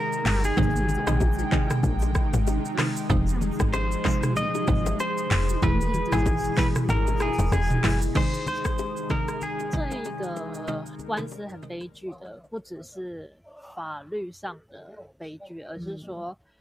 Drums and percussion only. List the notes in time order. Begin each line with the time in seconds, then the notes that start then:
0.13 shaker
0.26 clap, open hi-hat, low bongo, shaker
0.44 shaker
0.57 kick, low conga, shaker
0.76 shaker
0.89 low conga, shaker
1.07 cross-stick, shaker
1.21 kick, high bongo, shaker
1.39 shaker
1.52 kick, clap, high bongo, low bongo, shaker
1.70 cross-stick, mid tom, shaker
1.83 kick, low conga, shaker
2.02 high bongo, shaker
2.15 kick, cross-stick, shaker
2.34 low bongo, shaker
2.47 high bongo, shaker
2.65 shaker
2.78 cross-stick, clap, open hi-hat, low bongo, shaker
2.97 shaker
3.10 kick, low conga, shaker
3.29 shaker
3.41 low conga, shaker
3.60 kick, cross-stick, shaker
3.73 high bongo, shaker
3.92 shaker
4.05 kick, cross-stick, clap, high bongo, low bongo, shaker
4.23 cross-stick, mid tom, shaker
4.36 low conga, shaker
4.55 high bongo, shaker
4.67 kick, shaker
4.86 low bongo, shaker
5.00 high bongo, shaker
5.18 shaker
5.31 clap, open hi-hat, low bongo, shaker
5.49 shaker
5.62 kick, low conga, shaker
5.81 shaker
5.94 low conga, shaker
6.12 cross-stick, shaker
6.26 kick, high bongo, shaker
6.44 shaker
6.57 kick, clap, open hi-hat, high bongo, low bongo, shaker
6.76 cross-stick, mid tom, shaker
6.89 low conga, shaker
7.07 high bongo, shaker
7.20 cross-stick, shaker
7.39 low bongo, shaker
7.52 cross-stick, high bongo, shaker
7.70 mid tom, shaker
7.84 cross-stick, clap, open hi-hat, low bongo, shaker
8.02 shaker
8.15 kick, crash, low conga, shaker
8.34 shaker
8.47 low conga, shaker
8.65 kick, cross-stick, shaker
8.78 high bongo, shaker
8.97 shaker
9.10 kick, cross-stick, high bongo, low bongo, shaker
9.28 cross-stick, shaker
9.41 low conga, shaker
9.60 high bongo, shaker
9.73 kick, shaker
9.91 low bongo, shaker
10.05 high bongo, shaker
10.23 shaker
10.36 low bongo, shaker
10.54 shaker
10.68 low conga, shaker
10.86 shaker
10.99 low conga, shaker
11.17 cross-stick, shaker
11.31 high bongo, shaker
11.49 shaker
11.63 high bongo, low bongo, shaker
11.81 cross-stick, shaker
11.94 low conga, shaker
12.12 high bongo, shaker
12.25 cross-stick, shaker
12.44 low bongo, shaker
12.57 high bongo, shaker
12.76 shaker
12.89 cross-stick, low bongo, shaker
13.07 shaker